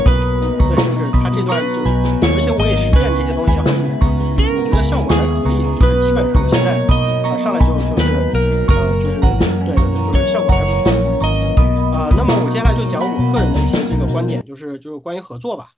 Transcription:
<<
  \new Staff \with { instrumentName = "Synth bell" } { \time 4/4 \key b \major \tempo 4 = 83 <b'' dis'''>8 r16 <ais'' cis'''>16 <ais'' cis'''>8 <b'' dis'''>16 r16 <ais'' cis'''>8 <gis'' b''>16 r4 r16 | <gis'' cis'''>16 r8 <gis'' b''>16 r8 <ais'' cis'''>8. r16 <gis'' b''>16 r16 <gis'' cis'''>16 r16 <ais'' cis'''>16 r16 | <b'' dis'''>8 r16 <ais'' cis'''>16 <ais'' cis'''>8 <b'' dis'''>16 r16 <ais'' cis'''>8 <gis'' b''>16 r4 r16 | <ais'' cis'''>16 r8 <fis'' ais''>16 r8 <ais'' cis'''>8. r16 <fis'' ais''>16 r16 <ais'' cis'''>16 r16 <ais'' cis'''>16 r16 |
<b'' dis'''>8 r16 <b'' dis'''>16 <ais'' cis'''>8 <ais'' cis'''>16 r16 <fis'' b''>8 <fis'' ais''>16 r4 r16 | }
  \new Staff \with { instrumentName = "Electric slide guitar" } { \time 4/4 \key b \major b'2 b'4 cis''8 dis''8 | b'2 ais'4 gis'4 | b'4 cis''8 dis''4. b'8 ais'8 | ais'2 cis''8 cis''4 dis''8~ |
dis''2. r4 | }
  \new Staff \with { instrumentName = "Clean electric guitar" } { \time 4/4 \key b \major b,8 dis'16 fis8 dis'8 fis16 b,8 dis'16 fis16 ais16 dis'16 ais16 fis16 | cis16 b16 e'16 gis16 b16 e'16 b16 gis16 cis16 b16 e'16 gis16 b16 e'16 b16 gis16 | b,8 dis'16 fis16 ais16 dis'16 ais16 fis16 b,16 ais16 dis'16 fis8 dis'16 ais16 fis16 | fis,16 ais16 cis'16 e16 ais16 cis'16 ais16 e16 fis,16 ais16 cis'16 e16 ais16 cis'16 ais16 e16 |
b,16 ais16 dis'16 fis16 ais16 dis'16 ais16 fis16 b,16 ais16 dis'16 fis16 ais16 dis'16 ais16 fis16 | }
  \new Staff \with { instrumentName = "Fingered electric bass" } { \clef bass \time 4/4 \key b \major b,,8. cis,16 b,8 b,8. r16 b,,8 dis,8 gis,,8 | cis,8. dis,16 cis8 cis,8. r16 cis,8 dis,8 cis,8 | b,,8. cis,16 b,8 b,8. r16 b,,8 dis,8 b,,8 | fis,,8. gis,,16 fis,8 fis,8. r16 fis,,8 ais,,8 gis,,8 |
b,,8. cis,16 b,8 b,8 r16 b,16 b,,16 cis,16 r16 b,,16 b,8 | }
  \new DrumStaff \with { instrumentName = "Drums" } \drummode { \time 4/4 <hh bd>16 hh16 hh16 <hh bd>16 <hh sn>16 hh16 <hh bd>16 hh16 hh8 hh16 <hh sn>16 <hh sn>8 hh16 hh16 | <hh bd>16 hh16 hh16 <hh bd>16 <hh sn>16 hh16 <hh bd>16 hh16 <hh bd>8 <hh bd>16 <hh sn>16 <hh sn>8 hho16 hh16 | <hh bd>16 hh16 hh16 <hh bd>16 <hh sn>16 hh16 <hh bd>16 hh16 hh16 hh16 <hh bd>16 <hh sn>16 <hh sn>16 hh16 hho16 hh16 | <hh bd>16 hh16 hh16 <hh bd>16 <hh sn>8 <hh bd>16 hh16 <hh bd>16 hh16 <hh bd>16 <hh sn>16 <hh sn>16 hh16 hh16 hh16 |
<hh bd>16 hh16 hh16 <hh bd>16 <hh sn>8 <hh bd>16 hh16 hh16 hh16 hh16 <hh sn>16 <hh sn>8 hh16 hh16 | }
>>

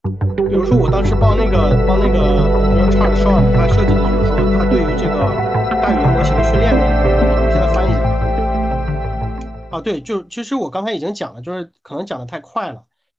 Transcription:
<<
  \new Staff \with { instrumentName = "Soft synth lead" } { \time 4/4 \key g \major \tempo 4 = 90 r1 | r1 | fis''4. e''8 d''4 e''4 | g''2. r4 | }
  \new Staff \with { instrumentName = "Synth texture" } { \time 4/4 \key g \major e''1~ | e''1~ | e''1~ | e''1 | }
  \new Staff \with { instrumentName = "Analog synth pad" } { \time 4/4 \key g \major <g fis' a' b'>1~ | <g fis' a' b'>1 | <a g' c''>1~ | <a g' c''>1 | }
  \new Staff \with { instrumentName = "Synth arpeggio sound" } { \clef bass \time 4/4 \key g \major g,16 g,16 g16 g16 b,16 b,16 g,16 g,16 b16 g,16 b,16 g16 b16 b,16 d16 g,16 | g,16 g,16 g16 g16 b,16 b,16 g,16 g,16 b16 g,16 b,16 g16 b16 b,16 d16 g,16 | a,16 a,16 a16 a16 c16 d16 a,16 a,16 c'16 a,16 c16 a16 c'16 d16 e16 a,16 | a,16 a,16 a16 a16 c16 d16 a,16 a,16 c'16 a,16 c16 a16 c'16 d16 e16 a,16 | }
  \new Staff \with { instrumentName = "Sub bass" } { \clef bass \time 4/4 \key g \major g,,1~ | g,,1 | a,,1~ | a,,1 | }
>>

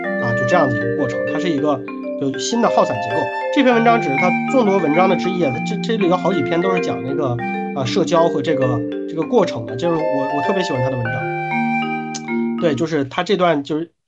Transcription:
<<
  \new Staff \with { instrumentName = "Flute" } { \time 12/8 \key c \dorian \tempo 4. = 131 d''2. d''2 r4 | r2 a''1 | g''2. g''2~ g''8 g''8~ | g''4 r8 f''2.~ f''8 r4 |
g''4 r1 r4 | r2 a''1 | g''1~ g''4 r4 | }
  \new Staff \with { instrumentName = "Marimba" } { \time 12/8 \key c \dorian << { r8 a'4. r8 bes'4 c''8 a'4. r8 | r8 d''4. r8 ees''4 f''8 d''4. r8 | r8 f'4. r8 g'4 a'8 f'4. r8 | r8 g'4. r8 a'4 bes'8 g'4. r8 |
r8 a'4. r8 bes'4 c''8 a'4. r8 | r8 d''4. r8 ees''4 f''8 d''4. r8 | r8 f'4. r8 g'4. f'4. r8 | } \\ { g4 r8 d'4 g'4 r8 d'4 g'4 | c'4 r8 g'4 c''4 r8 g'4 c''4 | ees4 r8 bes4 ees'4 r8 bes4 ees'4 | f4 r8 c'4 f'4 r8 c'4 f'4 |
g4 r8 d'4 g'4 r8 d'4 g'4 | c'4 r8 g'4 c''4 r8 g'4 c''4 | ees4 r8 bes4 ees'4 r8 bes4 ees'4 | } >> }
>>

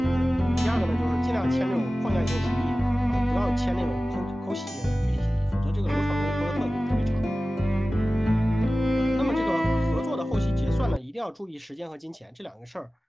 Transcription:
<<
  \new Staff \with { instrumentName = "Cello" } { \time 4/4 \key g \mixolydian \tempo 4 = 88 c'8 b8 a16 b8. c'8 a4 b8~ | b2. r4 | r8 d'4 b8 a8 g8 g8 a8~ | a8 c'4 e'4 r4. | }
  \new Staff \with { instrumentName = "Steel-string acoustic guitar" } { \time 4/4 \key g \mixolydian << { r8 g16 a16 f'8 f'4 f'8 g16 a16 f'8 | r8 b8 d'8 g'4 e'16 g'16 b8 d'8 | r4 g8 f'8 c'8 f'8 g4~ | g4 g8 c'8 c'8 g'8 g4 | } \\ { f,2 c2 | g,2 g,2 | g,8 d2. d8 | a,8 e2. e8 | } >> }
  \new Staff \with { instrumentName = "Fingered electric bass" } { \clef bass \time 4/4 \key g \mixolydian f,,8 f,,2 r8 fis,,4 | g,,8 g,,2 r8 g,,16 b,,16 a,,16 g,,16 | g,,2 g,,8 r8 g,,8 g,,8 | a,,2 a,,8 r8 a,,8 a,,8 | }
>>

